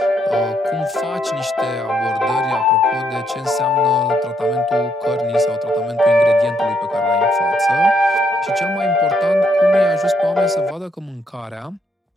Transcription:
Already playing: quena D5
0.01 charango G4 D5 F5 G5
0.17 charango G4 D5 G5
0.32 charango G4 B4 D5 F5 G5
0.64 charango G4 D5 F5 G5
0.79 charango G4 D5 G5
0.94 charango E4 G4 C5 E5 G5, quena E5
1.26 charango E4 C5 E5 G5
1.40 charango E4 C5 G5
1.57 charango E4 G4 C5 E5 G5
1.88 charango E4 C5 E5 G5, quena G5
2.04 charango E4 C5 G5
2.18 charango E4 G4 C5 E5 G5, quena G5
2.29 quena A5
2.35 quena G5
2.51 charango E4 C5 E5 G5, quena A5 C6
2.67 charango E4 C5 G5
2.83 charango E4 G4 C5 E5 G5, quena G5
3.13 charango E4 C5 E5 G5, quena G5
3.29 charango E4 C5 G5
3.44 charango A4 D5 F5, quena C6
3.50 quena A5
3.76 charango A4 D5 F5
3.93 charango D5 F5
4.09 charango A4 D5 F5
4.40 charango A4 D5 F5
4.56 charango D5 F5
4.71 charango A4 D5 F5
5.03 charango A4 D5 F5
5.18 charango D5 F5
5.33 charango A4 D5 F5
5.66 charango A4 D5 F5
5.82 charango D5 F5
5.97 charango G4 A#4 D5 G5 A#5, quena D5
6.28 charango A#4 D5 G5 A#5
6.44 charango A#4 D5 A#5
6.59 charango G4 A#4 D5 G5 A#5
6.89 charango A#4 D5 G5 A#5, quena F5
7.06 charango A#4 D5 A#5
7.20 charango G4 A#4 D5 G5 A#5, quena G5
7.51 charango A#4 D5 G5 A#5
7.68 charango A#4 D5 A#5
7.84 charango G4 A#4 D5 G5 A#5
8.14 charango A#4 D5 G5 A#5
8.32 charango A#4 D5 A#5
8.46 charango G4 B4 D5 F5 G5, quena G5
8.79 charango G4 D5 F5 G5, quena F5
8.95 charango G4 D5 G5
9.11 charango G4 B4 D5 F5 G5, quena D5
9.42 charango G4 D5 F5 G5
9.58 charango G4 D5 G5
9.72 charango G4 B4 D5 F5 G5
10.04 charango G4 D5 F5 G5
10.19 charango G4 D5 G5
10.36 charango G4 B4 D5 F5 G5
10.67 charango G4 D5 F5

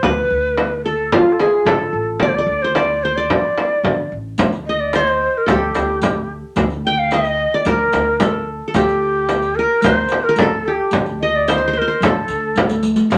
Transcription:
0.03 upright bass D2, qanun B4, ney B4, frame drum
0.31 upright bass D2
0.58 frame drum
0.84 ney A4, qanun A4
1.12 qanun F4, ney F4, frame drum
1.32 ney A4
1.40 qanun G#4, ney G#4, frame drum
1.65 upright bass D3, ney A4, qanun A4, frame drum
1.93 upright bass A1
2.20 upright bass D2, ney D5, qanun D5, frame drum
2.28 ney C5
2.35 ney D5, qanun D5
2.47 upright bass D2
2.62 ney C5, qanun C5
2.75 qanun D5, ney D5, frame drum
3.03 ney C5, qanun C5
3.16 ney D5, qanun D5
3.30 frame drum
3.58 frame drum
3.84 upright bass D3, frame drum
4.12 upright bass A1
4.38 upright bass D2, riq, frame drum
4.52 riq
4.67 ney D#5, qanun D#5
4.80 ney D5
4.93 ney C5, qanun C5, riq, frame drum
5.07 riq
5.38 ney A#4
5.46 upright bass D2, qanun G4 A4, riq, frame drum
5.52 ney G4
5.74 upright bass D2, riq, frame drum
6.02 riq, frame drum
6.56 upright bass D2, riq, frame drum
6.70 riq
6.86 ney G5, qanun G5
6.99 ney F5
7.11 ney D#5, qanun D#5, riq, frame drum
7.24 riq
7.54 qanun D5, ney D5
7.65 upright bass D2, qanun A#4, ney A#4, riq, frame drum
7.92 upright bass D2, riq, frame drum
8.20 qanun A4, riq, frame drum
8.68 qanun A4
8.74 upright bass D2, ney G4, qanun G4, riq, frame drum
8.88 riq
9.29 riq, frame drum
9.42 riq
9.56 ney A#4, qanun A#4
9.82 upright bass D2, ney C5, qanun C5, riq, frame drum
10.08 upright bass D2, riq, frame drum
10.24 ney A#4
10.29 qanun A#4
10.36 ney A4, riq, frame drum
10.42 qanun A4
10.66 ney G4, qanun G4
10.91 upright bass D2, riq, frame drum
11.06 riq
11.21 ney D#5, qanun D#5
11.36 ney D5
11.48 qanun C5, ney C5, riq, frame drum
11.58 qanun C5
11.68 qanun C5
11.73 qanun C5
11.78 ney A#4, qanun C5
11.88 qanun C5, riq
12.00 upright bass D2, riq, frame drum
12.05 qanun A4, ney A4
12.28 upright bass D2, riq
12.56 riq, frame drum
12.69 riq
12.83 riq
12.96 riq
13.10 upright bass D2, riq, frame drum

